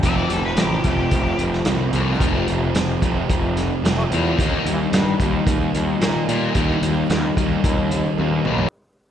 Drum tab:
HH |x-x-x-x-x-x-x-x-|x-x-x-x-x-x-x-x-|x-x-x-x-x-x-x-x-|x-x-x-x-x-x-----|
SD |----o------oo---|----o-----o-o---|----o-------o---|----o-----------|
T1 |----------------|----------------|----------------|------------o---|
T2 |----------------|----------------|----------------|--------------o-|
FT |----------------|----------------|----------------|---------------o|
BD |o-----o-o-------|o-----o-o-------|o-----o-o-------|o-----o-o-------|